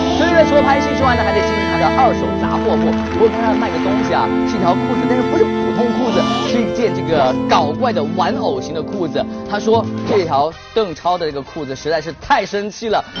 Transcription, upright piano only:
0.00 0.97 E2 medium
0.00 0.17 E3 medium
0.00 0.65 E4 soft
0.31 0.87 E3 medium
0.65 1.22 E4 medium
1.01 3.08 E2 medium
1.36 1.92 A3 medium
1.71 2.27 E3 soft
2.06 2.62 E4 soft
2.41 2.97 E3 medium
2.77 3.12 E4 medium
3.12 5.29 F2 medium
3.47 4.05 C4 soft
3.83 4.41 C3 soft
4.19 4.79 C4 soft
4.56 4.92 C3 soft
4.93 5.56 C3 soft
5.32 7.57 F2 medium
5.70 6.32 A3 soft
6.10 6.71 C3 soft
6.47 7.08 C4 soft
6.85 7.46 C3 soft
7.23 7.61 C4 soft
7.61 8.30 A2 soft
8.32 9.70 G3 soft
8.32 9.70 C4 soft
8.32 9.70 A4 soft
9.74 10.41 A2 soft

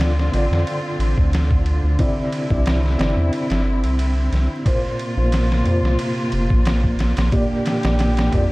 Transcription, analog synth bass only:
0.00 0.30 D2 medium
0.33 0.49 A1 medium
0.51 0.65 F2 medium
0.99 1.15 A1 medium
1.18 1.81 D2 loud
1.83 1.97 D2 medium
2.51 2.96 C2 loud
2.99 3.15 G1 medium
3.17 3.31 E2 medium
3.50 3.85 G1 medium
3.83 4.30 C2 medium
4.32 4.48 C2 medium
5.17 5.63 A#1 loud
5.66 5.82 F2 medium
5.83 5.97 C2 medium
6.32 6.48 F1 medium
6.51 7.14 A#1 loud
7.17 7.31 A#1 medium
7.84 8.30 A#1 loud
8.33 8.49 F2 medium

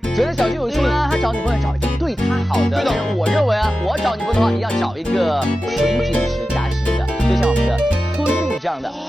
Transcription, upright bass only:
0.03 0.61 F1 medium
0.74 1.32 C2 medium
1.45 2.03 C#2 medium
2.17 2.75 F#2 medium
2.90 3.48 G#2 medium
3.61 4.19 D#2 medium
4.32 4.90 G2 medium
5.04 5.62 F#2 medium
5.76 6.33 F1 medium
6.49 7.06 C2 medium
7.19 7.76 C2 medium
7.90 8.47 F2 medium

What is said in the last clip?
昨天小金有说呢，他找女朋友找一个对他好的，但是我认为啊，我找女朋友的话，也要找一个勤俭持家型的，就像我们的。孙俪这样的，